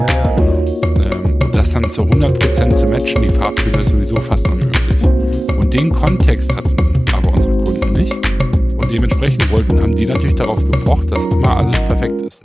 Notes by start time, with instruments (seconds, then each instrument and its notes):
Already playing: tine electric piano G#3 C4 D#4 F#4 C5 D#5 F5 G#5 A#5
0.08 log drum bass C#2, tine electric piano C5 F5, clap, shaker
0.24 tine electric piano A#4 D#5, kick, shaker
0.35 log drum bass D#2, tine electric piano A#3 D#4 F4 F#4, kick, shaker
0.40 tine electric piano C#5
0.54 shaker
0.67 open hi-hat, shaker
0.82 log drum bass D#2, cross-stick, shaker
0.96 kick, shaker
1.12 cross-stick, shaker
1.25 log drum bass C#2, shaker
1.41 cross-stick, mid tom, shaker
1.54 log drum bass D#2, kick, shaker
1.70 shaker
1.83 cross-stick, shaker
1.99 log drum bass D#2, shaker
2.12 log drum bass F2, tine electric piano F4 A#4, kick, cross-stick, shaker
2.28 tine electric piano F#4 C5, mid tom, shaker
2.41 log drum bass C#2, tine electric piano G#4 C#5, clap, shaker
2.57 tine electric piano C5 F5, kick, shaker
2.68 log drum bass A#1, tine electric piano A#3 C#4 F4 G#4, kick, shaker
2.73 tine electric piano C#5
2.87 shaker
3.00 open hi-hat, shaker
3.15 log drum bass A#1, cross-stick, shaker
3.29 kick, shaker
3.45 cross-stick, shaker
3.58 log drum bass G#1, clap, shaker
3.74 cross-stick, mid tom, shaker
3.87 log drum bass A#1, kick, shaker
4.03 shaker
4.16 cross-stick, mid tom, shaker
4.32 log drum bass G#1, shaker
4.45 kick, cross-stick, shaker
4.61 mid tom, shaker
4.74 log drum bass A#1, clap, shaker
4.90 kick, shaker
5.01 log drum bass C2, tine electric piano A#3 C4 D#4 F#4, kick, shaker
5.06 tine electric piano C5
5.20 shaker
5.33 open hi-hat, shaker
5.48 log drum bass C2, cross-stick, shaker
5.62 kick, shaker
5.78 cross-stick, shaker
5.91 log drum bass A#1, shaker
6.07 cross-stick, mid tom, shaker
6.20 log drum bass C2, kick, shaker
6.36 shaker
6.49 cross-stick, mid tom, shaker
6.65 log drum bass C2, shaker
6.78 log drum bass D#2, kick, cross-stick, shaker
6.94 mid tom, shaker
7.08 log drum bass A#1, clap, shaker
7.24 kick, shaker
7.34 log drum bass G#1, tine electric piano G#3 C4 D#4 F#4, kick, shaker
7.39 tine electric piano C5
7.53 shaker
7.66 open hi-hat, shaker
7.81 log drum bass G#1, cross-stick, shaker
7.95 kick, shaker
8.11 cross-stick, shaker
8.24 log drum bass F#1, clap, shaker
8.40 cross-stick, mid tom, shaker
8.53 log drum bass A#1, kick, shaker
8.69 shaker
8.82 cross-stick, mid tom, shaker
8.98 log drum bass G#1, shaker
9.11 kick, cross-stick, shaker
9.27 mid tom, shaker
9.41 log drum bass C#2, clap, shaker
9.57 kick, shaker
9.67 log drum bass D#2, tine electric piano F#3 C#4 D#4 F4, kick, shaker
9.72 tine electric piano A#4
9.86 shaker
9.99 open hi-hat, shaker
10.14 log drum bass D#2, cross-stick, shaker
10.28 kick, shaker
10.44 cross-stick, shaker
10.57 log drum bass C#2, shaker
10.73 cross-stick, mid tom, shaker
10.86 log drum bass D#2, kick, shaker
11.02 shaker
11.14 tine electric piano F#3 C#4 D#4 F4 A#4 A#5, cross-stick, shaker
11.31 log drum bass D#2, shaker
11.44 log drum bass F2, tine electric piano F#5, kick, cross-stick, shaker
11.60 mid tom, shaker
11.74 log drum bass G#1, tine electric piano D#5, clap, shaker
11.90 kick, shaker
12.00 tine electric piano G#3 C#4 F4
12.05 tine electric piano A#4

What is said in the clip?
Ja, ja, genau. Ähm, und das dann zu 100 Prozent zu matchen, die Farbtöne, ist sowieso fast unmöglich. Mhm. Und den Kontext hatten aber unsere Kunden nicht. Und dementsprechend wollten, haben die natürlich darauf gepocht, dass immer alles perfekt ist.